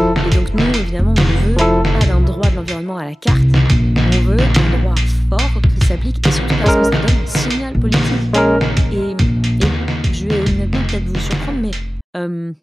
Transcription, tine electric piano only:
0.00 0.11 E4 medium
0.00 0.12 A4 medium
1.56 1.79 F3 medium
1.56 1.80 E4 medium
1.61 1.81 A4 loud
6.64 6.86 G#3 medium
6.64 6.87 C#4 medium
6.68 6.88 A#4 loud
8.33 8.55 G#3 medium
8.33 8.56 C#4 medium
8.37 8.57 A#4 medium

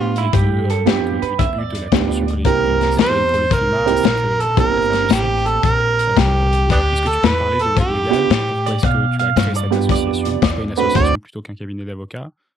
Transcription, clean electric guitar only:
0.18 0.34 E4 medium
0.34 0.68 G4 medium
0.70 0.86 A4 medium
0.87 1.21 G4 medium
1.22 1.39 B4 medium
1.39 1.58 E5 medium
1.58 2.35 D5 medium
8.66 8.84 D5 medium
8.84 9.18 F5 medium
9.20 9.53 F5 medium
9.56 9.89 D5 medium
9.92 10.59 D5 medium

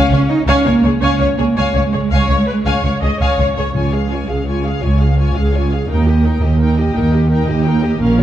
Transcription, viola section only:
0.00 0.11 C#5 medium
0.13 0.20 C#5 soft
0.48 0.64 C#5 medium
0.66 0.73 C#5 soft
0.84 0.91 C#5 soft
1.02 1.19 C#5 medium
1.20 1.27 C#5 soft
1.39 1.46 C#5 soft
1.57 1.73 C#5 medium
1.75 1.82 C#5 soft
1.93 2.00 C#5 soft
2.12 2.46 C#5 medium
2.48 2.55 B4 medium
2.66 3.02 C#5 medium
3.02 3.20 D#5 medium
3.21 3.55 C#5 medium
3.57 3.75 C#5 soft
3.75 3.92 F4 soft
3.93 4.11 G#4 soft
4.11 4.29 F4 soft
4.29 4.47 G#4 soft
4.47 4.64 F4 soft
4.64 4.82 G#4 soft
4.83 5.01 F4 soft
5.01 5.18 G#4 soft
5.18 5.35 F4 soft
5.37 5.54 G#4 soft
5.55 5.72 F4 soft
5.72 5.90 G#4 soft
5.89 6.06 D#4 soft
6.08 6.25 G4 soft
6.25 6.43 D#4 soft
6.43 6.60 G4 soft
6.61 6.77 D#4 soft
6.79 6.96 G4 soft
6.97 7.14 D#4 soft
7.14 7.32 G4 soft
7.32 7.48 D#4 soft
7.50 7.67 G4 soft
7.67 7.84 D#4 soft
7.84 8.02 G4 soft
8.01 8.18 C#4 soft
8.19 8.23 F4 soft

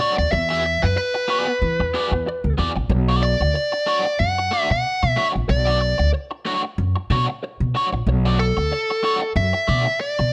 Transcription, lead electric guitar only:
0.00 0.15 D5 loud
0.18 0.31 D5 medium
0.32 0.84 E5 loud
0.82 0.96 B4 medium
0.97 2.54 B4 medium
3.23 4.22 D5 medium
4.19 4.70 F#5 loud
4.71 5.18 F#5 medium
5.17 5.26 E5 medium
5.50 6.10 D5 medium
8.39 9.32 A4 medium
9.36 10.00 E5 loud
10.01 10.32 D5 loud

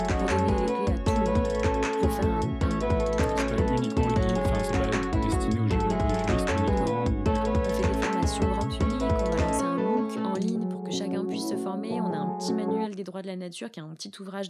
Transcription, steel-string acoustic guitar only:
0.09 0.26 F#3 medium
0.09 0.26 F#4 medium
0.29 0.46 A3 medium
0.29 0.46 A4 medium
0.48 0.65 G#3 medium
0.48 0.65 G#4 medium
0.67 0.85 B3 medium
0.67 0.84 B4 medium
1.06 1.23 A3 medium
1.06 1.23 A4 medium
1.26 1.62 B3 medium
1.26 1.62 B4 medium
1.64 1.81 A3 medium
1.64 1.81 A4 medium
1.84 2.01 A3 medium
1.84 2.00 A4 medium
2.04 2.21 G#3 medium
2.04 2.20 G#4 medium
2.22 2.39 A3 medium
2.22 2.39 A4 medium
2.61 2.78 C#4 medium
2.61 2.78 C#5 loud
2.81 3.18 B3 medium
2.81 3.17 B4 medium
3.20 3.37 A3 medium
3.20 3.36 A4 medium
3.39 3.56 C#4 medium
3.39 3.56 C#5 loud
3.59 3.75 A3 medium
3.59 3.75 A4 medium
3.77 3.94 C#4 medium
3.77 3.94 C#5 medium
3.97 4.14 A3 medium
3.97 4.14 A4 medium
4.16 4.33 F#3 medium
4.16 4.32 F#4 loud
4.35 4.72 G#3 medium
4.35 4.72 G#4 medium
4.74 4.91 F#3 medium
4.74 4.90 F#4 medium
4.92 5.10 F#3 medium
4.92 5.09 F#4 medium
5.13 5.30 E3 medium
5.13 5.30 E4 medium
5.32 5.49 F#3 medium
5.32 5.49 F#4 loud
5.70 5.88 A3 medium
5.70 5.87 A4 medium
5.90 6.27 G#3 medium
5.90 6.27 G#4 medium
6.29 6.46 F#3 medium
6.29 6.45 F#4 medium
6.48 6.65 A3 medium
6.48 6.65 A4 medium
6.68 6.85 G#3 medium
6.68 6.84 G#4 medium
6.87 7.04 B3 medium
6.87 7.03 B4 medium
7.26 7.43 A3 medium
7.26 7.42 A4 medium
7.45 7.82 B3 medium
7.45 7.81 B4 medium
7.83 8.01 A3 medium
7.83 8.00 A4 medium
8.03 8.20 A3 medium
8.03 8.20 A4 medium
8.23 8.40 G#3 medium
8.23 8.39 G#4 medium
8.42 8.59 A3 medium
8.42 8.58 A4 medium
8.81 8.98 C#4 medium
8.81 8.97 C#5 loud
9.00 9.37 B3 medium
9.00 9.36 B4 medium
9.39 9.56 A3 medium
9.39 9.56 A4 medium
9.59 9.75 C#4 medium
9.59 9.75 C#5 loud
9.78 9.95 A3 medium
9.78 9.94 A4 medium
9.97 10.14 C#4 medium
9.97 10.13 C#5 medium
10.17 10.33 A3 medium
10.17 10.33 A4 medium
10.35 10.52 F#3 medium
10.35 10.52 F#4 loud
10.55 10.92 G#3 medium
10.55 10.91 G#4 medium
10.93 11.10 F#3 medium
10.93 11.10 F#4 medium
11.12 11.29 F#3 medium
11.12 11.29 F#4 medium
11.32 11.49 E3 medium
11.32 11.49 E4 medium
11.52 11.69 F#3 medium
11.52 11.68 F#4 medium
11.90 12.07 A3 medium
11.90 12.07 A4 medium
12.10 12.47 G#3 medium
12.10 12.46 G#4 medium
12.48 12.65 F#3 medium
12.48 12.65 F#4 medium
12.68 12.85 A3 medium
12.68 12.84 A4 medium

